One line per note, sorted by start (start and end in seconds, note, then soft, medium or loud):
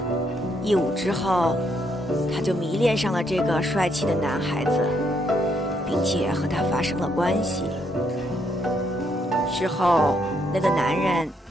0.00 0.10 B3 medium
0.00 0.10 D4 medium
0.00 0.10 F#4 medium
0.00 0.10 B4 medium
0.00 0.10 E5 loud
0.08 1.42 B2 soft
0.08 1.07 F#4 soft
0.08 0.75 B4 soft
0.08 0.75 D5 soft
0.42 1.09 F#3 soft
0.76 2.05 D4 soft
0.76 1.42 B4 soft
0.76 1.73 D5 soft
0.76 1.40 F#5 medium
1.11 2.06 F#3 soft
1.43 2.07 B2 soft
1.43 2.05 B4 soft
1.43 2.11 E5 medium
2.09 2.72 D3 medium
2.09 3.35 F#4 soft
2.09 3.35 A4 soft
2.09 3.34 D5 medium
2.41 3.04 A3 soft
2.73 3.37 D3 soft
3.05 3.99 A3 soft
3.38 4.01 D3 medium
3.38 3.99 A4 medium
3.38 3.98 E5 medium
4.02 5.90 G2 medium
4.02 4.65 A4 soft
4.02 4.65 B4 medium
4.02 4.62 D5 medium
4.35 5.58 D3 soft
4.66 5.91 B3 medium
4.66 5.28 A4 medium
4.66 5.28 B4 medium
4.66 5.31 F#5 medium
4.99 5.92 D4 soft
5.29 5.92 G4 medium
5.29 5.90 A4 medium
5.29 5.90 B4 medium
5.29 5.96 E5 medium
5.92 7.23 F#2 medium
5.92 6.89 F#4 medium
5.92 6.58 B4 soft
5.92 6.58 D5 medium
6.27 7.24 D3 soft
6.58 7.25 F#3 soft
6.58 7.23 B4 medium
6.58 7.23 D5 medium
6.58 7.22 F#5 medium
6.93 7.26 D4 soft
7.26 7.94 F#2 soft
7.26 7.92 A#4 soft
7.26 7.92 C#5 medium
7.26 7.97 E5 medium
7.61 7.95 C#3 soft
7.94 9.94 B2 soft
7.94 8.96 F#4 soft
7.94 8.64 B4 soft
7.94 8.61 D5 medium
8.30 9.61 F#3 soft
8.64 9.30 B3 soft
8.64 9.62 B4 medium
8.64 9.32 D5 soft
8.64 9.28 F#5 medium
8.99 9.95 D4 soft
9.32 9.96 B3 soft
9.32 9.95 D5 medium
9.32 9.95 F#5 medium
9.32 10.00 A5 medium
9.97 11.21 G2 medium
9.97 10.93 B4 medium
9.97 10.65 D5 medium
9.97 10.59 G5 medium
10.31 11.21 D3 soft
10.64 11.21 B3 soft
10.64 11.21 D5 medium
10.64 11.21 G5 medium
10.64 11.21 B5 medium
10.97 11.21 D4 soft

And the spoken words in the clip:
一舞之后。他就迷恋上了这个帅气的男孩子，并且和他发生了关系。之后，那个男人